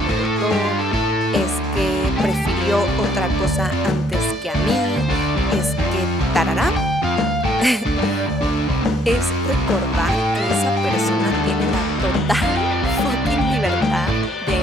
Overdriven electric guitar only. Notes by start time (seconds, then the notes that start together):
0.09 A3 E4 A4
0.50 G3 D4 G4
0.92 A3 E4 A4
1.35 D3 A3 D4
1.76 D3 A3 D4
2.05 C3 G3 C4
2.18 D3 A3
2.45 F3 C4 F4
2.87 C3 G3 C4
3.30 D3 A3 D4
3.44 D3 A3
3.71 F3 C4 F4
3.85 D3 A3
4.13 A3 E4 A4
4.28 muted overdriven electric guitar stroke
4.54 D3 A3 D4
4.68 G3 D4 G4
4.95 D3 A3
5.09 D3 A3 D4
5.36 C3 G3 C4
5.51 D3 A3
5.78 F3 C4 F4
6.19 C3 G3 C4
6.60 D3 A3 D4
6.76 D3 A3
7.02 F3 C4 F4
7.17 D3 A3
7.44 A3 E4 A4
7.59 muted overdriven electric guitar stroke
7.85 D3 A3 D4
7.98 G3 D4 G4
8.26 D3 A3
8.41 D3 A3 D4
8.68 C3 G3 C4
8.82 D3 A3
9.08 F3 C4 F4
9.51 C3 G3 C4
9.93 D3 A3 D4
10.07 A3 E4 A4
10.48 G3 D4 G4
10.89 A3 E4 A4
11.31 D3 A3 D4
11.72 D3 A3 D4
11.99 C3 G3 C4
12.15 D3 A3
12.41 F3 C4 F4
12.82 C3 G3 C4
13.24 D3 A3 D4
13.39 D3 A3
13.65 F3 C4 F4
13.79 D3 A3
14.07 A3 E4 A4
14.22 muted overdriven electric guitar stroke
14.47 D3 A3 D4